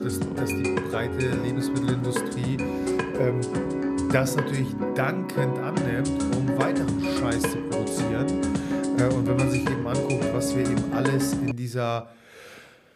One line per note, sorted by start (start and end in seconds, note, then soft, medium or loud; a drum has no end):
0.00 0.33 G#3 medium
0.00 0.35 G#3 medium
0.00 0.33 F#4 medium
0.00 0.34 A#4 medium
0.09 0.43 F#2 medium
0.09 shaker medium
0.22 kick loud
0.22 shaker medium
0.36 0.88 G#3 medium
0.36 0.44 C#4 medium
0.36 0.89 F#4 medium
0.36 0.89 A#4 medium
0.36 udu medium
0.36 shaker soft
0.49 0.84 F#2 medium
0.49 claves medium
0.65 0.77 F#4 medium
0.65 claves medium
0.65 shaker medium
0.77 kick medium
0.77 cross-stick medium
0.77 shaker soft
0.91 1.06 F#2 loud
0.91 1.29 G#3 medium
0.91 1.30 F#4 medium
0.91 1.04 G#4 medium
0.91 1.30 A#4 loud
0.91 udu medium
0.91 shaker soft
1.05 1.24 E2 medium
1.20 claves medium
1.20 shaker medium
1.30 1.52 B1 medium
1.30 1.99 F#3 medium
1.30 1.59 C#4 medium
1.30 2.00 D#4 medium
1.30 kick loud
1.30 shaker soft
1.34 2.01 B4 loud
1.48 shaker soft
1.60 1.71 B1 medium
1.60 1.75 C#4 medium
1.75 1.84 B1 loud
1.75 udu medium
1.75 shaker medium
1.88 2.03 B3 loud
1.88 kick loud
1.88 shaker medium
2.02 2.55 F#3 medium
2.02 2.55 D#4 medium
2.02 2.56 B4 medium
2.02 shaker soft
2.16 2.58 G#3 medium
2.16 cross-stick medium
2.31 2.65 B1 loud
2.31 shaker medium
2.44 kick loud
2.44 shaker medium
2.58 3.10 F#3 medium
2.58 2.66 C#4 medium
2.58 3.11 D#4 medium
2.58 3.11 B4 medium
2.58 udu medium
2.58 claves medium
2.58 shaker soft
2.71 3.06 B1 medium
2.87 2.99 F#4 medium
2.87 shaker medium
2.99 kick medium
2.99 cross-stick medium
2.99 claves medium
2.99 shaker medium
3.13 3.28 B1 loud
3.13 3.51 F#3 medium
3.13 3.52 D#4 medium
3.13 3.27 G#4 medium
3.13 3.52 B4 medium
3.13 shaker soft
3.27 3.46 F#1 medium
3.42 shaker medium
3.53 3.74 B1 loud
3.53 4.21 F#3 medium
3.53 3.81 C#4 medium
3.53 4.22 D#4 medium
3.53 kick medium
3.53 shaker soft
3.57 4.23 B4 loud
3.70 shaker soft
3.82 3.93 B1 medium
3.82 3.97 C#4 medium
3.98 4.06 B1 loud
3.98 udu medium
3.98 shaker medium
4.10 4.25 B3 loud
4.10 kick medium
4.10 shaker medium
4.24 4.77 F#3 medium
4.24 4.78 D#4 medium
4.24 4.78 B4 medium
4.24 shaker soft
4.38 4.66 G#3 medium
4.38 cross-stick medium
4.54 4.66 B1 loud
4.54 shaker medium
4.80 5.33 F#3 medium
4.80 5.33 D#4 medium
4.80 5.34 B4 medium
5.35 5.73 F#3 medium
5.35 5.74 D#4 medium
5.35 5.74 B4 loud
5.75 5.96 D#2 loud
5.75 6.43 F#3 loud
5.75 5.92 C#4 loud
5.75 6.44 D#4 medium
5.75 kick loud
5.75 open hi-hat medium
5.75 shaker soft
5.79 6.45 C#5 loud
6.05 6.15 D#2 medium
6.05 open hi-hat soft
6.05 shaker medium
6.20 6.29 D#2 loud
6.20 6.46 G#3 medium
6.20 open hi-hat soft
6.20 udu medium
6.20 shaker soft
6.33 kick loud
6.33 open hi-hat medium
6.33 shaker soft
6.47 6.99 F#3 medium
6.47 6.55 C#4 medium
6.47 7.00 D#4 medium
6.47 7.00 C#5 medium
6.61 cross-stick medium
6.61 shaker medium
6.76 7.09 D#2 loud
6.76 6.88 C#4 loud
6.76 open hi-hat soft
6.76 shaker soft
6.88 kick loud
6.88 open hi-hat medium
6.88 shaker soft
7.02 7.55 F#3 medium
7.02 7.55 D#4 medium
7.02 7.56 C#5 medium
7.02 udu medium
7.02 claves medium
7.16 7.51 D#2 medium
7.16 7.43 D#4 loud
7.16 open hi-hat soft
7.16 shaker medium
7.32 open hi-hat medium
7.32 shaker soft
7.44 7.70 A#4 medium
7.44 kick loud
7.44 cross-stick medium
7.44 open hi-hat soft
7.44 claves medium
7.44 shaker soft
7.59 7.68 D#1 medium
7.70 7.82 A#1 medium
7.70 7.96 F#3 medium
7.70 7.96 D#4 medium
7.70 7.98 G#4 medium
7.70 7.97 C#5 loud
7.70 open hi-hat medium
7.70 shaker medium
7.87 7.95 A#1 medium
7.87 open hi-hat soft
7.87 shaker soft
7.97 8.19 D#2 loud
7.97 8.65 F#3 loud
7.97 8.14 C#4 loud
7.97 8.66 D#4 medium
7.97 8.67 C#5 loud
7.97 kick loud
7.97 open hi-hat medium
7.97 shaker soft
8.28 8.38 D#2 medium
8.28 open hi-hat soft
8.28 shaker medium
8.42 8.51 D#2 medium
8.42 8.69 G#3 medium
8.42 open hi-hat soft
8.42 udu loud
8.42 shaker soft
8.55 kick loud
8.55 open hi-hat medium
8.55 shaker soft
8.69 9.22 F#3 medium
8.69 8.78 C#4 loud
8.69 9.22 D#4 medium
8.69 9.23 C#5 medium
8.84 shaker medium
8.98 9.32 D#2 medium
8.98 9.10 C#4 loud
8.98 open hi-hat soft
8.98 shaker soft
9.11 kick loud
9.11 open hi-hat medium
9.11 shaker soft
9.25 9.77 F#3 medium
9.25 9.78 D#4 medium
9.25 9.78 C#5 medium
9.25 udu medium
9.39 9.73 D#2 medium
9.39 9.65 D#4 loud
9.39 open hi-hat soft
9.39 claves medium
9.39 shaker medium
9.54 open hi-hat medium
9.54 claves medium
9.54 shaker soft
9.66 9.93 A#4 medium
9.66 kick loud
9.66 cross-stick medium
9.66 open hi-hat soft
9.66 shaker soft
9.81 9.90 D#1 loud
9.81 udu medium
9.92 10.04 A#1 medium
9.92 10.18 F#3 medium
9.92 10.18 D#4 medium
9.92 10.21 G#4 medium
9.92 10.19 C#5 medium
9.92 open hi-hat medium
9.92 shaker medium
10.09 10.18 A#1 loud
10.09 open hi-hat soft
10.09 claves medium
10.09 shaker soft
10.19 10.41 C#2 loud
10.19 10.88 G#3 loud
10.19 10.36 C#4 loud
10.19 10.89 E4 medium
10.19 10.89 C#5 loud
10.19 kick loud
10.19 open hi-hat medium
10.19 shaker soft
10.49 10.59 C#2 medium
10.49 open hi-hat soft
10.49 shaker medium
10.65 10.73 C#2 loud
10.65 10.91 G#3 medium
10.65 open hi-hat soft
10.65 udu medium
10.65 shaker soft
10.77 kick loud
10.77 open hi-hat medium
10.77 shaker soft
10.91 11.44 G#3 medium
10.91 11.00 C#4 medium
10.91 11.44 E4 medium
10.91 11.45 C#5 medium
11.05 cross-stick medium
11.05 shaker medium
11.20 11.51 C#2 medium
11.20 11.32 C#4 loud
11.20 open hi-hat soft
11.20 shaker soft
11.33 kick loud
11.33 open hi-hat medium
11.33 shaker soft
11.47 11.51 G#3 medium
11.47 11.51 E4 medium
11.47 udu medium
11.47 claves medium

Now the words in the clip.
Dass, so. dass die breite Lebensmittelindustrie ähm, das natürlich dankend annimmt, um weiteren Scheiß zu produzieren. Äh, und wenn man sich eben anguckt, was wir eben alles in dieser